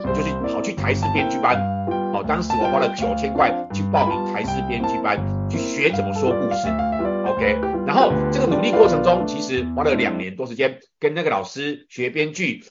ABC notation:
X:1
M:4/4
L:1/8
Q:"Swing" 1/4=164
K:Gmix
V:1 name="Grand piano"
c2 d z2 a g2 | f2 g z2 a g2 | f2 f z2 b a2 | g2 a z4 z |
f A d f (3e f e d c | B G z [B,FGB]3 [DGBd] [FBdf]- | [FBdf]2 z6 |]
V:2 name="Grand piano"
C,,2 [_B,CE] z G,,,2 [B,CE] z | G,,2 [G,B,F] z D,,2 [G,B,F] z | D,,2 [F,CD] z G,,2 [G,B,F] z | C,,2 [_B,CE] z G,,,2 [B,CE] z |
G,,2 [G,B,F] z D,,2 [G,B,F] z | D,,2 [G,B,F] z [D,,D,]2 [G,B,F] z | B,,,2 [A,B,D] z E,,2 [^G,^B,DE] z |]